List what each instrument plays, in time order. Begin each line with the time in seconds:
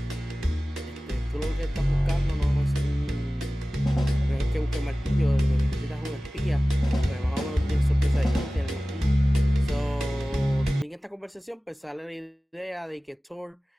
Already playing: upright bass A#1
0.10 hi-hat pedal, ride
0.30 ride
0.43 upright bass D#2, ride
0.76 hi-hat pedal, ride
0.96 ride
1.09 upright bass A#1, ride
1.42 upright bass G1, hi-hat pedal, ride
1.63 ride
1.75 upright bass F#1, ride
2.09 hi-hat pedal, ride
2.29 upright bass C#2, ride
2.41 upright bass C#2, ride
2.75 hi-hat pedal, ride
3.08 upright bass A#1, ride
3.41 hi-hat pedal, ride
3.61 ride
3.73 upright bass C#2, ride
3.86 snare
3.97 snare
4.07 hi-hat pedal, ride
4.40 upright bass A#1, ride
4.73 hi-hat pedal, ride
5.05 upright bass C#2, ride
5.39 hi-hat pedal, ride
5.59 ride
5.72 upright bass A#1, ride
6.05 hi-hat pedal, ride
6.24 muted upright bass stroke, ride
6.37 upright bass C#2, ride
6.70 hi-hat pedal, ride
6.83 snare
6.91 snare, ride
7.03 upright bass F#2, ride
7.24 kick
7.36 snare, hi-hat pedal, ride
7.56 upright bass G2, kick, ride
7.69 upright bass C#2, ride
8.02 hi-hat pedal, ride
8.14 snare
8.22 snare, ride
8.35 upright bass F#2, snare, ride
8.56 kick
8.68 hi-hat pedal, ride
8.89 ride
9.01 upright bass C#2, ride
9.35 hi-hat pedal, ride
9.55 ride
9.68 upright bass A#1, ride
10.01 hi-hat pedal, ride
10.20 ride
10.33 upright bass C#2, ride
10.66 upright bass C#3, hi-hat pedal, ride